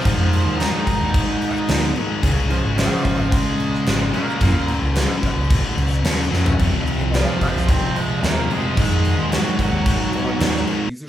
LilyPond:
<<
  \new Staff \with { instrumentName = "Lead electric guitar" } { \time 4/4 \key aes \mixolydian \tempo 4 = 110 <f f'>4 <ees' ees''>8 <ees' ees''>2 r8 | r8 <f f'>8 <f f'>4 <aes aes'>4. <bes bes'>8~ | <bes bes'>8 r2. r8 | r4 <f f'>4 <c' c''>8 <aes aes'>8 <bes bes'>8 <aes aes'>8 |
<aes aes'>4 <ges ges'>8 <ges ges'>2 r8 | }
  \new Staff \with { instrumentName = "Distorted electric guitar" } { \clef bass \time 4/4 \key aes \mixolydian <aes, ees aes>2.~ <aes, ees aes>8 <aes, ees aes>8 | <des aes des'>2.~ <des aes des'>8 <des aes des'>8 | <ges, des ges>2.~ <ges, des ges>8 <ges, des ges>8 | <f, c f>2.~ <f, c f>8 <f, c f>8 |
<aes, ees aes>2.~ <aes, ees aes>8 <aes, ees aes>8 | }
  \new Staff \with { instrumentName = "Distorted electric guitar" } { \clef bass \time 4/4 \key aes \mixolydian r1 | r1 | r1 | <f, c f>2~ <f, c f>8 <f, c f>8 <f, c f>4 |
<aes, ees aes>2~ <aes, ees aes>8 <aes, ees aes>8 <aes, ees aes>4 | }
  \new Staff \with { instrumentName = "Picked electric bass" } { \clef bass \time 4/4 \key aes \mixolydian aes,16 f,8 ees,8 r8 ees,8 r8. d,8 r8 | des,16 c,8 aes,,8 r8 aes,,8 r8. aes,,8 r8 | ges,16 ees,8 des,8 r8 des,8 r16 des,8 ees,8 f,8 | f,16 ees,8 c,8 r8 c,8 r8. ees,8 r8 |
aes,16 f,8 ees,8 r8 ees,8 r8. ees,8 r8 | }
  \new DrumStaff \with { instrumentName = "Drums" } \drummode { \time 4/4 <cymc bd>8 cymc8 <cymc sn>8 <cymc bd>8 <cymc bd>8 cymc8 <cymc sn>8 cymc8 | <cymc bd>8 cymc8 <cymc sn>8 <cymc bd>8 <cymc bd>8 cymc8 <cymc sn>8 cymc8 | <cymc bd>8 cymc8 <cymc sn>8 <cymc bd>8 <cymc bd>8 cymc8 <cymc sn>8 sn16 tomfh16 | <cymc bd>8 cymc8 <cymc sn>8 <cymc bd>8 <cymc bd>8 cymc8 <cymc sn>8 cymc8 |
<cymc bd>8 cymc8 <cymc sn>8 <cymc bd>8 <cymc bd>8 cymc8 <cymc sn>8 cymc8 | }
>>